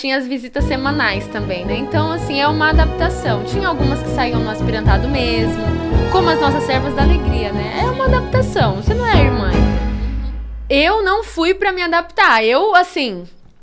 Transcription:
0.58 double bass section G#1, tuba G#1, cello section G#2, trombone section D#3 B3, viola section D#4, french horn section D#4, violin section B4 D#5, taiko
0.85 double bass section G#1, tuba G#1, cello section G#2, violin section A#4
1.12 double bass section G#1, tuba G#1, cello section G#2, violin section B4
1.39 double bass section G#1, tuba G#1, cello section G#2, violin section G#4
1.64 double bass section G#1, tuba G#1, cello section G#2, french horn section G#4, viola section G#4, violin section B4 G#5
1.92 double bass section G#1, tuba G#1, cello section G#2, violin section A#4
2.19 double bass section G#1, tuba G#1, cello section G#2, violin section B4
2.46 double bass section G#1, tuba G#1, cello section G#2, violin section G#4
2.72 double bass section B1, tuba B1, cello section B2, viola section F#4, french horn section F#4, violin section D#5 F#5, taiko
2.99 tuba B1, double bass section B1, cello section B2, violin section C#5
3.25 tuba B1, double bass section B1, cello section B2, violin section D#5
3.52 tuba B1, double bass section B1, cello section B2, viola section E4, french horn section E4, violin section B4 E5
3.78 tuba B1, double bass section B1, cello section B2, viola section D#4, french horn section D#4, violin section D#5, taiko
4.05 tuba B1, double bass section B1, cello section B2, violin section C#5
4.32 tuba B1, double bass section B1, cello section B2, violin section D#5
4.59 tuba B1, double bass section B1, cello section B2, violin section B4
4.86 double bass section E1, tuba E1, cello section E2, trombone section B2 G#3, viola section E4, french horn section E4, violin section E5 G#5, taiko
5.13 double bass section E1, tuba E1, cello section E2, violin section F#5
5.39 tuba E1, double bass section E1, cello section E2, violin section G#5
5.66 double bass section E1, tuba E1, cello section E2, violin section E5
5.92 tuba E1, double bass section E1, cello section E2, viola section A#4, french horn section A#4, violin section G#5 A#5, taiko
6.19 tuba E1, double bass section E1, cello section E2, violin section F#5
6.45 tuba E1, double bass section E1, cello section E2, violin section G#5
6.72 tuba E1, double bass section E1, cello section E2, viola section G#4, french horn section G#4, violin section E5 G#5
6.99 tuba C#2, cello section C#2, double bass section C#2, trombone section C#3, french horn section F#4, viola section F#4, violin section F#5 G#5, taiko, reverse cymbal
7.26 tuba C#2, cello section C#2, double bass section C#2, violin section F#5, taiko low
7.52 tuba C#2, cello section C#2, double bass section C#2, violin section G#5
7.79 tuba C#2, double bass section C#2, cello section C#2, violin section F#5
8.06 tuba C#2, double bass section C#2, cello section C#2, violin section G#5, taiko
8.32 tuba C#2, double bass section C#2, cello section C#2, violin section F#5, taiko low-mid
8.59 tuba C#2, double bass section C#2, cello section C#2, violin section G#5, taiko mid
8.86 tuba C#2, double bass section C#2, cello section C#2, violin section F#5, taiko low
9.13 tuba G#1, double bass section G#1, cello section G#2, trombone section D#3 B3, viola section B3, french horn section G#4, violin section G#5, concert bass drum, snare, taiko, impact
9.53 tuba G#1, double bass section G#1, cello section G#2, viola section B3, violin section G#5, concert bass drum, taiko, crash

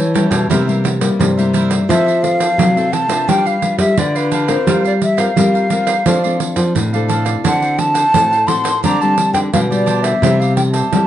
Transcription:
Already playing: nylon-string guitar E3, flute C#5, cavaquinho G5
0.00 cavaquinho A4 C#5
0.14 nylon-string guitar G3 C#4 E4, cavaquinho G4 A4 C#5 G5, pandeiro
0.31 nylon-string guitar B2, cavaquinho A4 C#5 G5, pandeiro
0.50 nylon-string guitar C3 G3 A#3 E4, cavaquinho E4 A#4 C5 E5, pandeiro
0.67 nylon-string guitar G3 A#3 E4, cavaquinho A#4 C5 E5, pandeiro
0.84 muted cavaquinho stroke, pandeiro
1.01 nylon-string guitar G3 A#3 E4, pandeiro
1.19 nylon-string guitar G2 C3, pandeiro
1.37 nylon-string guitar G3 A#3 E4, cavaquinho A#4 C5 E5, pandeiro
1.53 cavaquinho E4 A#4 C5 E5, pandeiro
1.70 cavaquinho A#4 C5 E5, pandeiro
1.89 nylon-string guitar F3 C4 E4 A4, cavaquinho F4 A4 C5 E5, flute E5, pandeiro
2.07 cavaquinho A4 C5 E5, pandeiro
2.22 nylon-string guitar C4 A4, flute F5, muted cavaquinho stroke, pandeiro
2.40 cavaquinho A4 C5, pandeiro
2.58 nylon-string guitar C3 F#3, pandeiro
2.76 nylon-string guitar C4 E4 A4, cavaquinho A4 C5 E5, pandeiro
2.92 cavaquinho F4 A4 C5 E5, flute A5, pandeiro
3.08 nylon-string guitar D4 F4 B4, cavaquinho A4 C5 E5, pandeiro
3.28 nylon-string guitar G3, cavaquinho D4 G4 B4 F5, flute G5, pandeiro
3.46 cavaquinho G4 B4 F5, flute F5, pandeiro
3.62 nylon-string guitar D4 F4 B4, muted cavaquinho stroke, pandeiro
3.78 nylon-string guitar G3, flute E5, pandeiro
3.97 nylon-string guitar D3 D4 F4 B4, flute D5, pandeiro
4.15 cavaquinho G4 B4 F5, flute B4, pandeiro
4.31 cavaquinho D4 G4 B4 F5, pandeiro
4.48 nylon-string guitar C4 F4 A#4, cavaquinho G4 B4 F5, flute C5, pandeiro
4.67 nylon-string guitar G3, cavaquinho F4 A#4 C5 F5, pandeiro
4.84 cavaquinho A#4 C5 F5, flute D5, pandeiro
5.01 flute E5, muted cavaquinho stroke, pandeiro
5.17 nylon-string guitar C4 F4 A#4, cavaquinho A#4 C5 F5, flute F5, pandeiro
5.37 nylon-string guitar G3 C4 F4 A#4, pandeiro
5.54 cavaquinho A#4 C5 F5, pandeiro
5.70 nylon-string guitar C4 F4 A#4, cavaquinho F4 A#4 C5 F5, pandeiro
5.87 cavaquinho A#4 C5 F5, pandeiro
6.06 nylon-string guitar F3 C4 D4 A4, cavaquinho D4 A4 D5 F5, pandeiro
6.23 nylon-string guitar C4 D4 A4, cavaquinho A4 D5 F5, pandeiro
6.40 muted cavaquinho stroke, pandeiro
6.56 nylon-string guitar F3, pandeiro
6.75 nylon-string guitar A2 C3, pandeiro
6.93 nylon-string guitar C4 D4 A4, cavaquinho A4 D5 F5, pandeiro
7.08 cavaquinho D4 A4 D5 F5, pandeiro
7.25 cavaquinho A4 D5 F5, pandeiro
7.44 nylon-string guitar D3 C4 F#4 A4, cavaquinho D4 A4 C5 F#5, flute F#5, pandeiro
7.62 cavaquinho A4 C5 F#5, pandeiro
7.79 flute A5, muted cavaquinho stroke, pandeiro
7.94 cavaquinho A4 C5 F#5, pandeiro
8.14 nylon-string guitar A2 C4 F#4 A4, pandeiro
8.31 cavaquinho A4 C5 F#5, pandeiro
8.47 nylon-string guitar C4 F#4 A4, cavaquinho D4 A4 C5 F#5, flute C6, pandeiro
8.64 cavaquinho A4 C5 F#5, pandeiro
8.83 nylon-string guitar D3 G3 C4 G4, cavaquinho D4 G4 C5 D5, flute A#5, pandeiro
9.01 nylon-string guitar G3 C4 G4, cavaquinho G4 C5 D5, flute A5, pandeiro
9.18 muted cavaquinho stroke, pandeiro
9.33 nylon-string guitar D3, flute G5, pandeiro
9.53 nylon-string guitar B2 D3 G3 C4 G4, flute F5, pandeiro
9.71 nylon-string guitar G3 G4, cavaquinho G4 C5 D5, flute D5, pandeiro
9.86 cavaquinho D4 G4 C5 D5, pandeiro
10.03 cavaquinho G4 C5 D5, flute E5, pandeiro
10.23 nylon-string guitar C3 G3 C4 E4, cavaquinho E4 G4 C5 E5, pandeiro
10.40 cavaquinho G4 C5 E5, flute F5, pandeiro
10.56 flute G5, muted cavaquinho stroke, pandeiro
10.72 cavaquinho C5 E5, flute A5, pandeiro
10.76 cavaquinho G4
10.93 nylon-string guitar G3 C4 E4, pandeiro

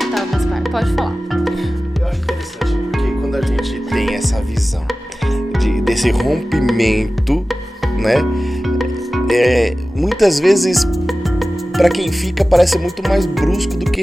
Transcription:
0.00 marimba B3 C#4 F#4, snare
0.17 snare
0.33 808-style bass D#2, marimba F#3 D#4 F4, kick
0.66 cross-stick
0.82 808-style bass F2, marimba F#3 D#4 F4, kick
0.98 cross-stick
1.30 808-style bass D#2, marimba F#3 D#4 F4
1.47 cross-stick
1.64 808-style bass C#2
1.96 kick
2.13 808-style bass D#2
2.29 cross-stick
2.61 808-style bass G#1, marimba F#3 D#4 F4, kick, cross-stick
2.94 808-style bass A#1, marimba A#3 C#4 G#4, kick
3.43 808-style bass A#1, marimba A#3 C#4 G#4, kick
3.59 cross-stick
3.92 808-style bass A#1, marimba A#3 C#4 G#4
4.08 cross-stick
4.24 808-style bass C#2, kick
4.57 kick
4.73 808-style bass A#1
4.90 cross-stick
5.22 marimba A#3 C#4 G#4, kick
5.54 808-style bass G#1, marimba G#3 B3 F#4, kick
5.87 cross-stick
6.03 808-style bass A#1, marimba G#3 B3 F#4, kick
6.20 cross-stick
6.52 808-style bass G#1, marimba G#3 B3 F#4
6.69 cross-stick
6.85 808-style bass F#1
7.18 kick
7.34 808-style bass G#1
7.51 cross-stick
7.83 808-style bass F#1, marimba G#3 B3 F#4, kick, cross-stick
8.15 808-style bass C#2, marimba B3 C#4 F#4
8.64 808-style bass C#2, marimba B3 C#4 F#4
8.81 cross-stick
9.13 808-style bass B1, marimba B3 C#4 F#4
9.30 cross-stick
9.46 808-style bass C#2
9.95 808-style bass A#1
10.11 cross-stick
10.44 marimba B3 C#4 F#4
10.76 808-style bass D#2, marimba F#3 D#4 F4, kick, shaker
10.93 shaker
11.09 cross-stick, shaker
11.26 808-style bass F2, marimba F#3 D#4 F4, kick, shaker
11.42 cross-stick, shaker
11.58 shaker
11.74 808-style bass D#2, marimba F#3 D#4 F4, shaker
11.91 cross-stick, shaker
12.07 808-style bass C#2, shaker
12.24 shaker
12.40 kick, shaker
12.56 808-style bass D#2, shaker
12.72 cross-stick, shaker
12.89 shaker
13.05 808-style bass G#1, marimba F#3 D#4 F4, kick, cross-stick, shaker
13.21 shaker
13.37 808-style bass A#1, marimba A#3 C#4 G#4, kick, shaker
13.54 shaker
13.70 shaker
13.86 808-style bass A#1, marimba A#3 C#4 G#4, kick, shaker

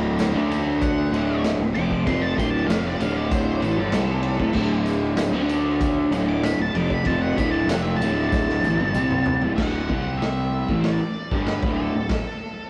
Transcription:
Already playing: fingered electric bass D1, overdriven electric guitar D2 A2 D3, lead electric guitar A4 C5
0.19 lead electric guitar A4 C5, snare, ride, tambourine
0.33 fingered electric bass D2, overdriven electric guitar D3 A3 D4
0.49 lead electric guitar A4 C5, ride, tambourine
0.81 lead electric guitar F#5, kick, ride, tambourine
1.11 fingered electric bass D1, overdriven electric guitar D2 A2 D3, ride, tambourine
1.44 snare, ride, tambourine
1.59 fingered electric bass D1, overdriven electric guitar D2 A2
1.75 fingered electric bass F1, overdriven electric guitar F2 C3 F3, lead electric guitar D6, ride
1.91 kick
2.07 fingered electric bass F1, overdriven electric guitar F2 C3 F3, lead electric guitar C6, kick, ride, tambourine
2.21 lead electric guitar A5
2.37 fingered electric bass D1, overdriven electric guitar D2 A2 D3, lead electric guitar C6, kick, ride, tambourine
2.50 lead electric guitar A5
2.67 fingered electric bass F1, overdriven electric guitar F2 C3 F3, lead electric guitar F5, snare, ride, tambourine
2.87 lead electric guitar D5
2.99 fingered electric bass D1, overdriven electric guitar D2 A2 D3, lead electric guitar F5, ride, tambourine
3.17 lead electric guitar D5
3.31 lead electric guitar C5, kick, ride, tambourine
3.61 fingered electric bass A1, overdriven electric guitar A2 E3, lead electric guitar A4, ride, tambourine
3.78 fingered electric bass G1, overdriven electric guitar G2 D3
3.92 fingered electric bass C2, overdriven electric guitar C3 G3 C4, snare, ride, tambourine
4.23 ride
4.40 fingered electric bass D1, overdriven electric guitar D2 A2, kick
4.53 fingered electric bass D1, overdriven electric guitar D2 A2 D3, kick, crash
4.58 tambourine
4.86 ride, tambourine
5.17 snare, ride, tambourine
5.32 fingered electric bass D2, overdriven electric guitar D3 A3 D4
5.49 ride, tambourine
5.81 kick, ride, tambourine
6.11 fingered electric bass D1, overdriven electric guitar D2 A2 D3, ride, tambourine
6.29 lead electric guitar D6
6.43 lead electric guitar B5, snare, ride, tambourine
6.59 fingered electric bass D1, overdriven electric guitar D2 A2, lead electric guitar A5
6.74 fingered electric bass F1, overdriven electric guitar F2 C3 F3, lead electric guitar D6, ride
6.90 lead electric guitar B5, kick
7.05 fingered electric bass F1, overdriven electric guitar F2 C3 F3, lead electric guitar A5, kick, ride, tambourine
7.22 lead electric guitar F#5
7.37 fingered electric bass D1, overdriven electric guitar D2 A2 D3, lead electric guitar B5, kick, ride, tambourine
7.51 lead electric guitar A5
7.67 fingered electric bass F1, overdriven electric guitar F2, lead electric guitar F#5, snare, ride, tambourine
7.71 overdriven electric guitar C3 F3
7.82 lead electric guitar E5
7.97 fingered electric bass D1, lead electric guitar A5
8.01 overdriven electric guitar D2 A2 D3, ride, tambourine
8.29 lead electric guitar A5, kick, snare, tambourine
8.49 snare
8.61 fingered electric bass A1, overdriven electric guitar A2, high tom, tambourine
8.66 overdriven electric guitar E3
8.78 fingered electric bass G1, overdriven electric guitar G2 D3, high tom
8.94 fingered electric bass C2, overdriven electric guitar C3 G3 C4, mid tom, tambourine
9.11 mid tom
9.26 floor tom
9.42 fingered electric bass D1, overdriven electric guitar D2 A2, floor tom
9.56 fingered electric bass D1, overdriven electric guitar D2 A2 D3, lead electric guitar F#5, kick, snare, crash
9.89 fingered electric bass C2, overdriven electric guitar C3 G3 C4, kick
10.17 lead electric guitar E5
10.22 snare, open hi-hat
10.68 fingered electric bass A1, overdriven electric guitar A2 E3 A3, kick
10.81 lead electric guitar D5, snare, open hi-hat
11.01 muted overdriven electric guitar stroke, muted fingered electric bass stroke
11.31 fingered electric bass G1, overdriven electric guitar G2 D3 G3, kick
11.41 lead electric guitar B4
11.46 snare, open hi-hat
11.63 fingered electric bass D1, overdriven electric guitar D2 A2 D3, kick
11.74 lead electric guitar A4
11.94 fingered electric bass D1, overdriven electric guitar D2 A2
12.09 kick, snare, open hi-hat

